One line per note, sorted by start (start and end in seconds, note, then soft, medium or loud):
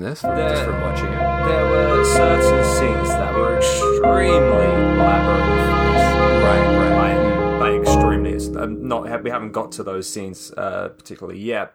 0.23 3.91 C#2 medium
0.23 2.13 C4 medium
0.23 3.77 F4 medium
0.23 3.77 C5 medium
0.23 0.55 F5 medium
0.48 0.79 C5 medium
0.71 2.61 D#3 medium
1.20 1.50 F5 medium
1.43 1.74 C5 medium
1.43 1.52 C#6 medium
1.67 1.98 C5 medium
1.91 2.22 G#4 medium
1.91 2.00 D#6 medium
2.14 4.03 C4 medium
2.14 2.46 F5 medium
2.38 2.69 C5 medium
2.62 4.07 D#3 medium
3.10 3.41 F5 medium
3.33 3.64 C5 medium
3.33 3.42 C#6 medium
3.56 3.88 C5 medium
3.81 4.12 G#4 medium
3.81 3.90 D#6 medium
4.04 7.72 C#2 medium
4.04 5.94 C4 medium
4.04 7.58 F4 medium
4.04 7.58 G#4 medium
4.04 4.35 F5 medium
4.28 4.60 C5 medium
4.28 4.38 D#6 medium
4.51 6.41 F3 medium
4.51 4.83 D#5 medium
4.76 5.07 D#4 medium
5.00 6.89 D#3 medium
5.00 5.31 F5 medium
5.24 5.55 C5 medium
5.24 5.33 C6 medium
5.47 5.79 G#4 medium
5.71 6.02 G#4 medium
5.71 5.81 D#6 medium
5.95 9.78 C4 medium
5.95 6.26 F5 medium
6.19 6.50 C5 medium
6.19 6.28 D#6 medium
6.42 9.78 F3 medium
6.42 6.74 D#5 medium
6.67 6.98 D#4 medium
6.90 7.85 D#3 medium
6.90 7.22 F5 medium
7.14 7.45 C5 medium
7.14 7.23 C6 medium
7.39 7.69 G#4 medium
7.62 7.93 G#4 medium
7.62 7.71 D#6 medium
7.85 8.08 C#2 medium
7.85 8.08 D#3 medium
7.85 8.08 D#4 medium
7.85 8.09 C#5 medium
7.85 8.08 G#5 medium